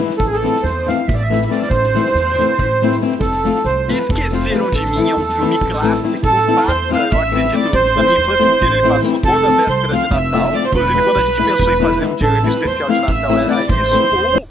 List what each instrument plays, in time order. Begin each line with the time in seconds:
Already playing: nylon-string guitar E3
0.00 nylon-string guitar G#3 B3 E4, snare
0.10 snare
0.18 upright bass A1, accordion A4, kick
0.27 accordion G#4
0.33 accordion A4, snare
0.42 nylon-string guitar E3 A3 C4 E4, snare
0.55 snare
0.63 upright bass E2, accordion C5, snare
0.86 nylon-string guitar E3 A3 C4 E4, accordion F5, snare
1.07 upright bass A1, accordion E5, kick
1.14 accordion D5
1.22 accordion E5
1.30 nylon-string guitar E3 A3 C4 E4, snare
1.42 accordion E5, snare
1.49 nylon-string guitar E3 A3 C4 E4, accordion D5, snare
1.62 snare
1.69 upright bass A1, accordion C5, kick
1.83 snare
1.94 nylon-string guitar E3 A3 C4 E4, snare
2.05 snare
2.14 upright bass E2, snare
2.39 nylon-string guitar E3 A3 C4 E4, snare
2.58 upright bass A1, kick
2.82 nylon-string guitar E3 A3 C4 E4, snare
2.92 snare
3.01 nylon-string guitar E3 A3 C4 E4, snare
3.11 snare
3.20 upright bass F1, accordion A4, kick
3.32 snare
3.44 nylon-string guitar F3 A3 C4 F4, snare
3.55 snare
3.65 upright bass C2, accordion C5, snare
3.88 nylon-string guitar F3 A3 C4 F4, accordion B4, snare
4.09 upright bass F1, accordion A4, kick
4.31 nylon-string guitar F3 A3 C4 F4, accordion C5, snare
4.43 snare
4.50 nylon-string guitar F3 A3 C4 F4, snare
4.54 accordion B4
4.63 snare
4.72 upright bass A1, accordion A4, kick
4.85 snare
4.96 nylon-string guitar E3 A3 C4 E4, snare
5.07 snare
5.17 upright bass E2, snare
5.29 snare
5.41 nylon-string guitar E3 A3 C4 E4, snare
5.51 snare
5.61 upright bass A1, kick
5.73 snare
5.82 nylon-string guitar E3 A3 C4 E4, snare
5.94 snare
6.02 nylon-string guitar E3 A3 C4 E4, snare
6.14 snare
6.23 upright bass A1, accordion A4, violin A5, kick
6.37 snare
6.47 nylon-string guitar E3 A3 C4 E4, snare
6.58 snare
6.67 upright bass E2, accordion C5, violin C6, snare
6.89 nylon-string guitar E3 A3 C4 E4, accordion F5, violin F6, snare
7.12 upright bass A1, accordion E5, violin E6, kick
7.31 nylon-string guitar E3 A3 C4 E4, snare
7.44 snare
7.52 nylon-string guitar E3 A3 C4 E4, violin D6, snare
7.56 accordion D5
7.63 snare
7.73 upright bass A1, accordion C5, violin C6, kick
7.85 snare
7.95 nylon-string guitar E3 A3 C4 E4, snare
8.08 snare
8.17 upright bass E2, snare
8.39 nylon-string guitar E3 A3 C4 E4, snare
8.61 upright bass A1, kick
8.83 nylon-string guitar E3 A3 C4 E4, snare
8.94 snare
9.02 nylon-string guitar E3 A3 C4 E4, snare
9.14 snare
9.23 upright bass F1, accordion A4, violin A5, kick
9.36 snare
9.46 nylon-string guitar F3 A3 C4 F4, snare
9.58 snare
9.67 upright bass C2, accordion C5, violin C6, snare
9.91 nylon-string guitar F3 A3 C4 F4, accordion F5, violin F6, snare
10.10 upright bass F1, accordion E5, violin E6, kick
10.32 nylon-string guitar F3 A3 C4 F4, snare
10.45 snare
10.52 nylon-string guitar F3 A3 C4 F4, accordion D5, violin D6, snare
10.63 accordion C5, violin C6, snare
10.72 upright bass E1, accordion B4, violin B5, kick
10.85 snare
10.93 nylon-string guitar E3 G#3 B3 E4, snare
11.06 snare
11.15 upright bass B1, snare
11.28 snare
11.38 nylon-string guitar E3 G#3 B3 E4, snare
11.50 snare
11.60 upright bass E1, kick
11.71 snare
11.80 nylon-string guitar E3 G#3 B3 E4, snare
11.92 snare
12.01 nylon-string guitar E3 G#3 B3 E4, snare
12.21 upright bass A1, accordion A4, violin A5, kick
12.34 snare
12.43 nylon-string guitar E3 A3 C4 E4, violin B5, snare
12.48 accordion B4
12.56 snare
12.65 upright bass E2, accordion C5, violin C6, snare
12.88 nylon-string guitar E3 A3 C4 E4, accordion F5, violin F6, snare
13.08 upright bass A1, accordion E5, violin E6, kick
13.28 nylon-string guitar E3 A3 C4 E4, snare
13.41 snare
13.46 nylon-string guitar E3 A3 C4 E4, accordion D5, snare
13.51 violin D6
13.60 snare
13.69 upright bass A1, accordion C5, violin C6, kick
13.82 snare
13.91 nylon-string guitar E3 A3 C4 E4, snare
14.04 snare
14.12 upright bass E2, snare
14.33 nylon-string guitar E3 A3 C4